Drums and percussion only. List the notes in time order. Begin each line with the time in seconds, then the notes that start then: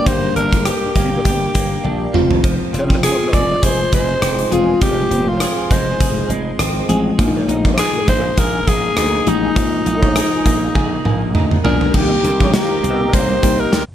0.06 kick, closed hi-hat
0.36 closed hi-hat
0.52 kick, closed hi-hat
0.65 cross-stick, closed hi-hat
0.95 kick, closed hi-hat
1.25 kick, closed hi-hat
1.55 kick, closed hi-hat
1.85 high tom
2.14 mid tom
2.31 floor tom
2.44 kick, closed hi-hat
2.74 closed hi-hat
2.90 kick
3.03 cross-stick, closed hi-hat
3.33 kick, closed hi-hat
3.63 kick, closed hi-hat
3.92 kick, closed hi-hat
4.22 cross-stick, closed hi-hat
4.39 closed hi-hat
4.52 closed hi-hat
4.81 kick, closed hi-hat
5.11 closed hi-hat
5.40 cross-stick, closed hi-hat
5.71 kick, closed hi-hat
6.00 kick, closed hi-hat
6.30 closed hi-hat
6.59 cross-stick, closed hi-hat
6.89 closed hi-hat
7.19 kick, closed hi-hat
7.49 closed hi-hat
7.65 kick
7.78 cross-stick, closed hi-hat
8.08 kick, closed hi-hat
8.37 kick, closed hi-hat
8.68 kick, closed hi-hat
8.97 cross-stick, closed hi-hat
9.27 closed hi-hat
9.56 kick, closed hi-hat
9.86 closed hi-hat
10.03 kick
10.16 cross-stick, closed hi-hat
10.46 kick, closed hi-hat
10.75 kick, high tom
11.05 mid tom
11.35 mid tom
11.51 mid tom
11.65 floor tom
11.81 floor tom
11.94 kick, crash
12.24 closed hi-hat
12.40 kick
12.54 snare, closed hi-hat
12.84 closed hi-hat
13.13 kick, closed hi-hat
13.43 kick, closed hi-hat
13.73 snare, closed hi-hat